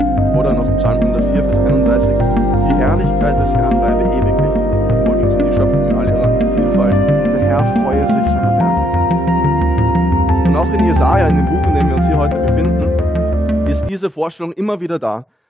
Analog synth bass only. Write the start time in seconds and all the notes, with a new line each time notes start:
0.00 D4
0.17 G2
0.34 D3
0.51 A#3
0.68 G2
0.85 A#2
1.02 A#3
1.19 A#3
1.35 G3
1.52 G2
1.69 D3
1.86 A#3
2.03 G2
2.20 A#2
2.36 A#3
2.53 G2
2.70 D4
2.87 G2
3.04 D3
3.21 A#3
3.38 G2
3.55 A#2
3.71 A#3
3.88 A#3
4.05 G3
4.22 G2
4.38 D3
4.55 A#3
4.72 G2
4.89 A#2
5.06 A#3
5.23 G2
5.40 D4
5.56 G2
5.73 D3
5.90 A#3
6.07 G2
6.24 A#2
6.41 A#3
6.57 A#3
6.74 G3
6.91 G2
7.08 D3
7.25 A#3
7.42 G2
7.59 A#2
7.76 A#3
7.92 D2
8.09 A3
8.26 D2
8.43 A2
8.60 F3
8.77 D2
8.94 F2
9.11 F3
9.27 F3
9.44 D3
9.61 D2
9.78 A2
9.95 F3
10.12 F2
10.28 F2
10.45 F3
10.62 D2
10.79 A3
10.96 D2
11.13 A2
11.30 F3
11.47 D2
11.63 F2
11.80 F3
11.97 F3
12.14 D3
12.31 D2
12.48 A2
12.65 F3
12.82 F2
12.98 F2
13.15 F3
13.32 D2
13.49 A3
13.66 D2
13.83 A2